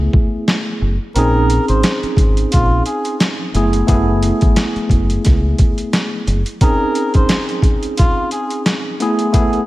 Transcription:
0.00 0.94 A3 medium
0.00 0.95 B3 medium
0.00 0.95 E4 medium
0.00 0.96 G#4 loud
0.13 kick loud
0.48 snare loud
0.81 0.96 F#1 medium
1.15 1.57 A#1 loud
1.15 3.55 C4 loud
1.15 3.55 C#4 medium
1.15 3.55 D#4 medium
1.15 3.55 G#4 loud
1.15 1.65 A#4 loud
1.15 closed hi-hat loud
1.50 closed hi-hat medium
1.68 1.81 G#1 medium
1.68 1.99 C5 medium
1.68 closed hi-hat medium
1.83 snare loud
1.83 closed hi-hat loud
2.03 muted fingered electric bass stroke soft
2.03 closed hi-hat soft
2.17 2.44 G#1 medium
2.17 kick medium
2.17 closed hi-hat medium
2.37 closed hi-hat medium
2.52 2.80 A#1 medium
2.52 2.83 F4 loud
2.52 kick loud
2.52 closed hi-hat loud
2.86 3.17 G#4 medium
2.86 closed hi-hat medium
3.05 closed hi-hat medium
3.20 snare loud
3.20 closed hi-hat medium
3.54 3.81 F#1 loud
3.54 3.86 A3 medium
3.54 3.86 B3 medium
3.54 3.87 E4 medium
3.54 3.87 G#4 loud
3.54 closed hi-hat medium
3.73 closed hi-hat medium
3.87 4.30 F#1 loud
3.87 6.40 A3 medium
3.87 6.40 B3 medium
3.87 6.41 E4 medium
3.87 6.41 G#4 loud
3.87 kick loud
3.87 closed hi-hat loud
4.23 closed hi-hat medium
4.41 4.54 G#1 medium
4.41 kick medium
4.41 closed hi-hat medium
4.56 snare loud
4.56 closed hi-hat loud
4.76 muted fingered electric bass stroke soft
4.76 closed hi-hat soft
4.89 5.17 F#1 medium
4.89 kick medium
4.89 closed hi-hat medium
5.10 closed hi-hat medium
5.25 5.53 C#2 loud
5.25 kick loud
5.25 snare soft
5.25 closed hi-hat loud
5.58 kick loud
5.58 closed hi-hat medium
5.78 closed hi-hat medium
5.93 snare loud
5.93 closed hi-hat medium
6.27 6.42 F#1 medium
6.27 closed hi-hat medium
6.46 closed hi-hat medium
6.61 9.00 C4 medium
6.61 9.00 C#4 medium
6.61 9.01 D#4 medium
6.61 9.01 G#4 loud
6.61 7.11 A#4 loud
6.61 kick loud
6.61 closed hi-hat loud
6.95 closed hi-hat medium
7.14 7.45 C5 medium
7.14 kick medium
7.14 closed hi-hat medium
7.29 snare loud
7.29 closed hi-hat loud
7.49 closed hi-hat soft
7.62 kick medium
7.62 closed hi-hat medium
7.83 closed hi-hat medium
7.97 8.29 F4 loud
7.97 kick loud
7.97 closed hi-hat loud
8.31 8.62 G#4 medium
8.31 closed hi-hat medium
8.50 closed hi-hat medium
8.66 snare loud
8.66 closed hi-hat medium
9.00 9.31 A3 medium
9.00 9.32 B3 medium
9.00 9.32 E4 medium
9.00 9.33 G#4 loud
9.00 closed hi-hat medium
9.19 closed hi-hat medium
9.33 9.67 A3 loud
9.33 9.67 B3 medium
9.33 9.67 E4 medium
9.33 9.67 G#4 loud
9.33 kick loud
9.33 closed hi-hat loud
9.53 closed hi-hat soft

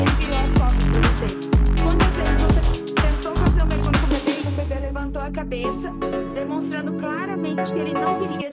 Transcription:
0.00 0.19 F#2 loud
0.00 4.39 C#4 medium
0.00 4.39 E4 medium
0.00 0.55 A4 medium
0.07 kick loud
0.07 snare loud
0.07 clap loud
0.07 closed hi-hat medium
0.07 shaker medium
0.21 0.54 F#1 medium
0.21 0.26 A3 medium
0.21 0.26 C#4 medium
0.21 0.26 F#4 medium
0.21 0.26 C#5 medium
0.21 closed hi-hat soft
0.21 closed hi-hat medium
0.21 shaker soft
0.32 0.38 A3 medium
0.32 0.38 C#4 medium
0.32 0.38 F#4 medium
0.32 0.38 C#5 loud
0.32 closed hi-hat medium
0.32 open hi-hat medium
0.45 shaker medium
0.56 0.91 F#1 loud
0.56 4.42 G#4 medium
0.56 kick loud
0.56 closed hi-hat medium
0.56 shaker medium
0.69 snare soft
0.69 closed hi-hat medium
0.69 shaker soft
0.80 closed hi-hat medium
0.80 open hi-hat loud
0.94 1.27 F#1 loud
0.94 shaker medium
1.04 kick loud
1.04 snare loud
1.04 clap loud
1.04 closed hi-hat loud
1.04 closed hi-hat medium
1.04 shaker medium
1.18 closed hi-hat medium
1.18 shaker soft
1.28 closed hi-hat medium
1.28 open hi-hat medium
1.42 closed hi-hat soft
1.42 shaker medium
1.53 1.64 A1 loud
1.53 kick loud
1.53 closed hi-hat medium
1.53 shaker medium
1.66 1.99 F#1 loud
1.66 closed hi-hat medium
1.66 shaker soft
1.77 1.84 A3 medium
1.77 1.84 C#4 medium
1.77 1.84 F#4 medium
1.77 1.84 C#5 medium
1.77 closed hi-hat medium
1.77 open hi-hat medium
1.90 closed hi-hat soft
1.90 shaker medium
2.01 2.24 F#1 loud
2.01 kick loud
2.01 snare loud
2.01 clap loud
2.01 closed hi-hat medium
2.01 shaker medium
2.14 2.20 A3 medium
2.14 2.20 C#4 medium
2.14 2.20 F#4 medium
2.14 2.20 C#5 loud
2.14 closed hi-hat medium
2.14 shaker soft
2.25 2.48 F#1 loud
2.25 2.32 A3 medium
2.25 2.32 C#4 medium
2.25 2.32 F#4 medium
2.25 2.32 C#5 loud
2.25 snare loud
2.25 closed hi-hat medium
2.25 open hi-hat medium
2.38 snare medium
2.38 closed hi-hat medium
2.38 shaker medium
2.49 2.72 E1 loud
2.49 kick loud
2.49 snare loud
2.49 closed hi-hat medium
2.49 shaker medium
2.63 snare loud
2.63 closed hi-hat medium
2.63 shaker soft
2.74 closed hi-hat medium
2.74 open hi-hat loud
2.87 closed hi-hat soft
2.87 shaker medium
2.97 3.09 F#1 medium
2.97 kick loud
2.97 snare loud
2.97 clap loud
2.97 closed hi-hat medium
2.97 shaker medium
3.11 snare medium
3.11 closed hi-hat medium
3.11 shaker soft
3.22 closed hi-hat medium
3.22 open hi-hat medium
3.35 3.69 F#1 loud
3.35 snare medium
3.35 closed hi-hat soft
3.35 shaker medium
3.46 kick loud
3.46 closed hi-hat medium
3.46 shaker medium
3.60 closed hi-hat medium
3.60 shaker soft
3.70 3.93 G#1 loud
3.70 open hi-hat medium
3.70 open hi-hat loud
3.84 closed hi-hat soft
3.84 shaker medium
3.94 kick loud
3.94 snare loud
3.94 snare medium
3.94 clap loud
3.94 closed hi-hat medium
3.94 shaker medium
4.08 snare medium
4.08 closed hi-hat medium
4.08 closed hi-hat soft
4.08 shaker soft
4.19 closed hi-hat medium
4.19 open hi-hat medium
4.27 snare medium
4.32 shaker medium
4.43 8.41 F#3 medium
4.43 8.26 C#4 medium
4.43 8.41 A4 medium
4.43 sub drop medium
4.79 8.41 E4 medium
4.96 8.41 A4 medium
5.53 8.41 C#5 medium
5.64 5.71 A3 medium
5.64 5.71 C#4 medium
5.64 5.71 F#4 medium
5.64 5.71 C#5 medium
6.02 6.07 A3 medium
6.02 6.07 C#4 medium
6.02 6.07 F#4 medium
6.02 6.07 C#5 medium
6.12 6.19 A3 medium
6.12 6.19 C#4 medium
6.12 6.19 F#4 medium
6.12 6.19 C#5 medium
7.58 7.64 A3 medium
7.58 7.64 C#4 medium
7.58 7.64 F#4 medium
7.58 7.64 C#5 medium
7.95 8.01 A3 medium
7.95 8.01 C#4 medium
7.95 8.01 F#4 medium
7.95 8.01 C#5 medium
8.06 8.13 A3 medium
8.06 8.13 C#4 medium
8.06 8.13 F#4 medium
8.06 8.13 C#5 loud
8.30 8.41 B3 medium

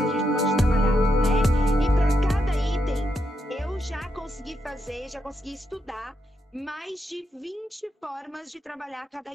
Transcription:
0.00 0.59 G3 medium
0.00 7.46 B3 medium
0.00 7.44 D4 medium
0.00 7.44 A4 medium
0.00 2.97 B4 medium
0.00 7.45 B4 medium
0.39 cabasa soft
0.59 1.83 D1 medium
0.59 kick loud
0.59 cabasa soft
0.85 7.44 F5 medium
1.24 cabasa soft
1.45 kick loud
1.45 cabasa soft
1.65 7.44 E5 medium
1.65 cabasa soft
1.88 3.12 G1 medium
2.10 cabasa soft
2.30 kick loud
2.30 cabasa soft
2.53 cabasa soft
2.96 cabasa soft
3.16 kick medium
3.16 cabasa soft
3.38 cabasa soft
3.58 3.96 C2 medium
3.81 cabasa soft
4.01 5.26 D1 medium
4.01 kick medium
4.01 cabasa soft
4.67 cabasa soft
4.87 kick medium
4.87 cabasa soft
5.10 cabasa soft
5.30 6.55 G1 medium
5.53 cabasa soft
5.73 kick medium
5.73 cabasa soft
5.96 cabasa soft
6.38 cabasa soft
6.58 kick medium
6.58 cabasa soft
6.81 cabasa soft
7.24 cabasa soft

